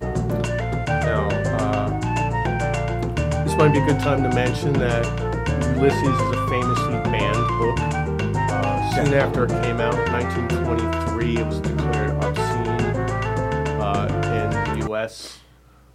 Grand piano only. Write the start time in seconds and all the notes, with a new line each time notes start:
0.01 F#3 F#4 A4
0.30 D3 D4 D5
0.59 F3 F4 A4
0.88 D3 D4 D5
1.16 G3 G4 A#4
1.45 C3 C4 C5
1.59 C3 C4 C5
1.88 D#3 D#4 F#4
2.17 D3 D4 D5
2.31 F3 F4 A4
2.60 D3 D4 D5
2.89 F3 F4 A4
3.17 D3 D4 D5
3.46 G3 G4 A#4
3.75 C3 C4 C5
3.90 C3 C4 C5
4.19 D#3 D#4 F#4
4.47 D3 D4 D5
4.61 F3 F4 A4
4.90 D3 D4 D5
5.19 F3 F4 A4
5.48 D3 D4 D5
5.76 G3 G4 A#4
6.06 C3 C4 C5
6.20 C3 C4 C5
6.48 D#3 D#4 F#4
6.77 D3 D4 D5
6.92 F3 F4 A4
7.20 D3 D4 D5
7.49 F3 F4 A4
7.78 D3 D4 D5
8.06 G3 G4 A#4
8.35 C3 C4 C5
8.49 C3 C4 C5
8.78 D#3 D#4 F#4
9.06 D3 D4 D5
9.21 F3 F4 A4
9.49 D3 D4 D5
9.78 D3 D4 D5
10.07 F3 F4 G4
10.35 F3 F4 G4
10.64 E3 E4 E5
10.79 E3 E4 E5
11.07 E3 E4 E5
11.36 D#3 D#4 D#5
11.50 G3 G4 A#4
11.79 D3 D4 D5
12.08 D3 D4 D5
12.37 F#3 F#4 A4
12.65 F#3 F#4 A4
12.94 C3 C4 C5
13.09 C3 C4 C5
13.38 C3 C4 C5
13.66 D3 D4 D5
13.80 F#3 F#4 A4
14.09 D3 D4 D5
14.38 D3 D4 D5
14.67 F3 F4 G4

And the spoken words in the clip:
Now, uh, this might be a good time to mention that Ulysses is a famously banned book. Uh, soon after it came out, 1923, it was declared obscene uh, in the U.S.